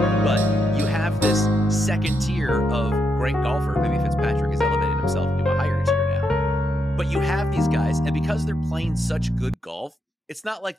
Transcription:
0, 0, Header, 1, 5, 480
1, 0, Start_track
1, 0, Key_signature, -5, "major"
1, 0, Tempo, 845547
1, 1411, Time_signature, 6, 3, 24, 8
1, 5414, End_track
2, 0, Start_track
2, 0, Title_t, "Grand piano"
2, 0, Program_c, 0, 0
2, 0, Note_on_c, 0, 44, 66
2, 0, Note_on_c, 0, 53, 83
2, 0, Note_on_c, 0, 61, 73
2, 0, Note_on_c, 0, 65, 78
2, 14, Note_on_c, 0, 73, 92
2, 89, Control_c, 0, 64, 127
2, 413, Note_off_c, 0, 53, 0
2, 415, Note_off_c, 0, 61, 0
2, 418, Note_off_c, 0, 65, 0
2, 440, Note_off_c, 0, 73, 0
2, 668, Note_off_c, 0, 44, 0
2, 685, Note_on_c, 0, 60, 69
2, 690, Note_on_c, 0, 63, 66
2, 694, Note_on_c, 0, 44, 72
2, 695, Note_on_c, 0, 66, 67
2, 698, Control_c, 0, 64, 0
2, 699, Note_on_c, 0, 72, 79
2, 781, Control_c, 0, 64, 127
2, 1135, Note_off_c, 0, 60, 0
2, 1137, Note_off_c, 0, 63, 0
2, 1140, Note_off_c, 0, 66, 0
2, 1142, Note_off_c, 0, 72, 0
2, 1390, Note_off_c, 0, 44, 0
2, 1409, Note_on_c, 0, 49, 42
2, 1411, Note_on_c, 0, 65, 40
2, 1411, Note_on_c, 0, 70, 70
2, 1415, Note_on_c, 0, 56, 47
2, 1420, Control_c, 0, 64, 0
2, 1511, Control_c, 0, 64, 127
2, 1635, Note_off_c, 0, 70, 0
2, 1656, Note_on_c, 0, 68, 68
2, 1897, Note_on_c, 0, 66, 64
2, 1901, Note_off_c, 0, 68, 0
2, 2108, Note_off_c, 0, 49, 0
2, 2109, Note_off_c, 0, 65, 0
2, 2111, Note_off_c, 0, 56, 0
2, 2129, Note_on_c, 0, 51, 42
2, 2132, Note_on_c, 0, 53, 40
2, 2132, Note_on_c, 0, 65, 65
2, 2136, Note_on_c, 0, 59, 47
2, 2140, Control_c, 0, 64, 0
2, 2141, Note_off_c, 0, 66, 0
2, 2245, Control_c, 0, 64, 127
2, 2355, Note_off_c, 0, 65, 0
2, 2376, Note_on_c, 0, 68, 69
2, 2449, Note_off_c, 0, 51, 0
2, 2451, Note_off_c, 0, 53, 0
2, 2453, Note_off_c, 0, 59, 0
2, 2614, Note_on_c, 0, 70, 95
2, 2621, Note_off_c, 0, 68, 0
2, 2854, Note_on_c, 0, 49, 45
2, 2857, Note_on_c, 0, 54, 39
2, 2859, Control_c, 0, 64, 0
2, 2861, Note_on_c, 0, 58, 48
2, 2953, Control_c, 0, 64, 127
2, 3097, Note_on_c, 0, 72, 84
2, 3107, Note_off_c, 0, 70, 0
2, 3172, Note_off_c, 0, 49, 0
2, 3174, Note_off_c, 0, 54, 0
2, 3176, Note_off_c, 0, 58, 0
2, 3335, Note_on_c, 0, 73, 89
2, 3342, Note_off_c, 0, 72, 0
2, 3380, Note_off_c, 0, 73, 0
2, 3535, Note_on_c, 0, 69, 62
2, 3573, Note_off_c, 0, 69, 0
2, 3576, Note_on_c, 0, 70, 79
2, 4059, Note_on_c, 0, 67, 71
2, 4068, Note_off_c, 0, 70, 0
2, 4291, Note_on_c, 0, 51, 46
2, 4294, Note_on_c, 0, 55, 43
2, 4299, Control_c, 0, 64, 0
2, 4299, Note_on_c, 0, 58, 53
2, 4391, Control_c, 0, 64, 127
2, 4753, Note_off_c, 0, 67, 0
2, 5414, Note_off_c, 0, 51, 0
2, 5414, Note_off_c, 0, 55, 0
2, 5414, Note_off_c, 0, 58, 0
2, 5414, End_track
3, 0, Start_track
3, 0, Title_t, "Saxophone section"
3, 0, Program_c, 1, 65
3, 0, Note_on_c, 1, 55, 67
3, 0, Note_on_c, 1, 58, 67
3, 0, Note_on_c, 1, 63, 91
3, 918, Note_off_c, 1, 55, 0
3, 918, Note_off_c, 1, 58, 0
3, 943, Note_off_c, 1, 63, 0
3, 5414, End_track
4, 0, Start_track
4, 0, Title_t, "Fingered electric bass"
4, 0, Program_c, 2, 33
4, 0, Note_on_c, 2, 32, 77
4, 668, Note_off_c, 2, 32, 0
4, 689, Note_on_c, 2, 32, 89
4, 1148, Note_off_c, 2, 32, 0
4, 1172, Note_on_c, 2, 36, 81
4, 1393, Note_off_c, 2, 36, 0
4, 1413, Note_on_c, 2, 37, 79
4, 2110, Note_off_c, 2, 37, 0
4, 2135, Note_on_c, 2, 37, 79
4, 2831, Note_off_c, 2, 37, 0
4, 2855, Note_on_c, 2, 30, 84
4, 3551, Note_off_c, 2, 30, 0
4, 3575, Note_on_c, 2, 37, 82
4, 4271, Note_off_c, 2, 37, 0
4, 4294, Note_on_c, 2, 39, 82
4, 4990, Note_off_c, 2, 39, 0
4, 5012, Note_on_c, 2, 34, 83
4, 5414, Note_off_c, 2, 34, 0
4, 5414, End_track
5, 0, Start_track
5, 0, Title_t, "Drums"
5, 210, Note_on_c, 9, 54, 57
5, 267, Note_off_c, 9, 54, 0
5, 450, Note_on_c, 9, 54, 47
5, 507, Note_off_c, 9, 54, 0
5, 694, Note_on_c, 9, 54, 86
5, 750, Note_off_c, 9, 54, 0
5, 1171, Note_on_c, 9, 54, 51
5, 1228, Note_off_c, 9, 54, 0
5, 5414, End_track
0, 0, End_of_file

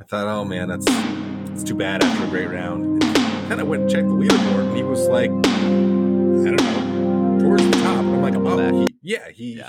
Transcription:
0, 0, Header, 1, 3, 480
1, 0, Start_track
1, 0, Key_signature, -3, "minor"
1, 0, Tempo, 571429
1, 250, Time_signature, 4, 2, 24, 8
1, 7454, End_track
2, 0, Start_track
2, 0, Title_t, "Analog synth pad"
2, 0, Program_c, 0, 89
2, 249, Note_on_c, 0, 55, 76
2, 249, Note_on_c, 0, 60, 69
2, 249, Note_on_c, 0, 63, 66
2, 249, Note_on_c, 0, 72, 83
2, 4056, Note_off_c, 0, 63, 0
2, 4091, Note_on_c, 0, 65, 71
2, 5976, Note_off_c, 0, 72, 0
2, 6009, Note_on_c, 0, 70, 85
2, 7454, Note_off_c, 0, 55, 0
2, 7454, Note_off_c, 0, 60, 0
2, 7454, Note_off_c, 0, 65, 0
2, 7454, Note_off_c, 0, 70, 0
2, 7454, End_track
3, 0, Start_track
3, 0, Title_t, "Drums"
3, 730, Note_on_c, 9, 38, 107
3, 814, Note_off_c, 9, 38, 0
3, 1689, Note_on_c, 9, 38, 109
3, 1773, Note_off_c, 9, 38, 0
3, 2530, Note_on_c, 9, 38, 37
3, 2614, Note_off_c, 9, 38, 0
3, 2649, Note_on_c, 9, 38, 107
3, 2733, Note_off_c, 9, 38, 0
3, 3609, Note_on_c, 9, 38, 110
3, 3693, Note_off_c, 9, 38, 0
3, 4569, Note_on_c, 9, 38, 116
3, 4653, Note_off_c, 9, 38, 0
3, 5530, Note_on_c, 9, 38, 118
3, 5614, Note_off_c, 9, 38, 0
3, 6371, Note_on_c, 9, 38, 36
3, 6455, Note_off_c, 9, 38, 0
3, 6491, Note_on_c, 9, 38, 109
3, 6575, Note_off_c, 9, 38, 0
3, 7454, End_track
0, 0, End_of_file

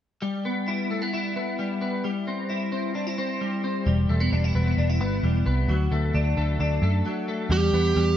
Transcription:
0, 0, Header, 1, 4, 480
1, 0, Start_track
1, 0, Key_signature, 1, "minor"
1, 0, Tempo, 455581
1, 233, Time_signature, 4, 2, 24, 8
1, 8598, End_track
2, 0, Start_track
2, 0, Title_t, "Lead electric guitar"
2, 0, Program_c, 0, 29
2, 7922, Note_on_c, 0, 67, 81
2, 8593, Note_off_c, 0, 67, 0
2, 8598, End_track
3, 0, Start_track
3, 0, Title_t, "Clean electric guitar"
3, 0, Program_c, 1, 27
3, 231, Note_on_c, 1, 55, 64
3, 476, Note_on_c, 1, 59, 48
3, 715, Note_on_c, 1, 64, 52
3, 949, Note_off_c, 1, 59, 0
3, 953, Note_on_c, 1, 57, 50
3, 1073, Note_off_c, 1, 57, 0
3, 1073, Note_on_c, 1, 59, 43
3, 1191, Note_off_c, 1, 64, 0
3, 1195, Note_on_c, 1, 64, 56
3, 1421, Note_off_c, 1, 59, 0
3, 1433, Note_on_c, 1, 59, 51
3, 1670, Note_off_c, 1, 55, 0
3, 1674, Note_on_c, 1, 55, 49
3, 1898, Note_off_c, 1, 59, 0
3, 1911, Note_on_c, 1, 59, 51
3, 2148, Note_off_c, 1, 55, 0
3, 2152, Note_on_c, 1, 55, 65
3, 2201, Note_off_c, 1, 59, 0
3, 2395, Note_on_c, 1, 60, 50
3, 2626, Note_off_c, 1, 64, 0
3, 2630, Note_on_c, 1, 64, 53
3, 2853, Note_off_c, 1, 60, 0
3, 2866, Note_on_c, 1, 60, 54
3, 3104, Note_off_c, 1, 64, 0
3, 3108, Note_on_c, 1, 62, 57
3, 3232, Note_off_c, 1, 62, 0
3, 3232, Note_on_c, 1, 64, 49
3, 3340, Note_off_c, 1, 60, 0
3, 3353, Note_on_c, 1, 60, 54
3, 3589, Note_off_c, 1, 55, 0
3, 3593, Note_on_c, 1, 55, 53
3, 3822, Note_off_c, 1, 60, 0
3, 3834, Note_on_c, 1, 60, 52
3, 4060, Note_off_c, 1, 55, 0
3, 4073, Note_on_c, 1, 55, 69
3, 4122, Note_off_c, 1, 64, 0
3, 4123, Note_off_c, 1, 60, 0
3, 4312, Note_on_c, 1, 57, 52
3, 4429, Note_off_c, 1, 57, 0
3, 4429, Note_on_c, 1, 59, 46
3, 4559, Note_on_c, 1, 62, 57
3, 4679, Note_off_c, 1, 62, 0
3, 4679, Note_on_c, 1, 64, 51
3, 4782, Note_off_c, 1, 59, 0
3, 4795, Note_on_c, 1, 59, 55
3, 5034, Note_off_c, 1, 64, 0
3, 5038, Note_on_c, 1, 62, 59
3, 5157, Note_off_c, 1, 62, 0
3, 5157, Note_on_c, 1, 64, 50
3, 5265, Note_off_c, 1, 59, 0
3, 5278, Note_on_c, 1, 59, 54
3, 5504, Note_off_c, 1, 55, 0
3, 5517, Note_on_c, 1, 55, 52
3, 5742, Note_off_c, 1, 59, 0
3, 5754, Note_on_c, 1, 59, 53
3, 5994, Note_off_c, 1, 55, 0
3, 5998, Note_on_c, 1, 54, 71
3, 6042, Note_off_c, 1, 59, 0
3, 6043, Note_off_c, 1, 64, 0
3, 6235, Note_on_c, 1, 57, 52
3, 6476, Note_on_c, 1, 62, 62
3, 6701, Note_off_c, 1, 57, 0
3, 6714, Note_on_c, 1, 57, 51
3, 6944, Note_off_c, 1, 62, 0
3, 6956, Note_on_c, 1, 62, 62
3, 7185, Note_off_c, 1, 57, 0
3, 7197, Note_on_c, 1, 57, 55
3, 7421, Note_off_c, 1, 54, 0
3, 7434, Note_on_c, 1, 54, 51
3, 7659, Note_off_c, 1, 57, 0
3, 7672, Note_on_c, 1, 57, 52
3, 7902, Note_off_c, 1, 54, 0
3, 7906, Note_on_c, 1, 55, 72
3, 7959, Note_off_c, 1, 57, 0
3, 7961, Note_off_c, 1, 62, 0
3, 8151, Note_on_c, 1, 59, 54
3, 8388, Note_off_c, 1, 55, 0
3, 8392, Note_on_c, 1, 55, 57
3, 8598, Note_off_c, 1, 55, 0
3, 8598, Note_off_c, 1, 59, 0
3, 8598, End_track
4, 0, Start_track
4, 0, Title_t, "Picked electric bass"
4, 0, Program_c, 2, 34
4, 4073, Note_on_c, 2, 28, 80
4, 4271, Note_off_c, 2, 28, 0
4, 4314, Note_on_c, 2, 28, 84
4, 4512, Note_off_c, 2, 28, 0
4, 4553, Note_on_c, 2, 28, 78
4, 4751, Note_off_c, 2, 28, 0
4, 4791, Note_on_c, 2, 28, 83
4, 4990, Note_off_c, 2, 28, 0
4, 5032, Note_on_c, 2, 28, 85
4, 5270, Note_off_c, 2, 28, 0
4, 5270, Note_on_c, 2, 31, 76
4, 5468, Note_off_c, 2, 31, 0
4, 5513, Note_on_c, 2, 28, 76
4, 5711, Note_off_c, 2, 28, 0
4, 5754, Note_on_c, 2, 36, 74
4, 5951, Note_off_c, 2, 36, 0
4, 5991, Note_on_c, 2, 38, 94
4, 6189, Note_off_c, 2, 38, 0
4, 6233, Note_on_c, 2, 38, 82
4, 6430, Note_off_c, 2, 38, 0
4, 6473, Note_on_c, 2, 38, 88
4, 6670, Note_off_c, 2, 38, 0
4, 6712, Note_on_c, 2, 38, 83
4, 6909, Note_off_c, 2, 38, 0
4, 6949, Note_on_c, 2, 38, 87
4, 7147, Note_off_c, 2, 38, 0
4, 7185, Note_on_c, 2, 42, 82
4, 7385, Note_off_c, 2, 42, 0
4, 7899, Note_on_c, 2, 40, 92
4, 8101, Note_off_c, 2, 40, 0
4, 8144, Note_on_c, 2, 40, 85
4, 8343, Note_off_c, 2, 40, 0
4, 8388, Note_on_c, 2, 40, 87
4, 8586, Note_off_c, 2, 40, 0
4, 8598, End_track
0, 0, End_of_file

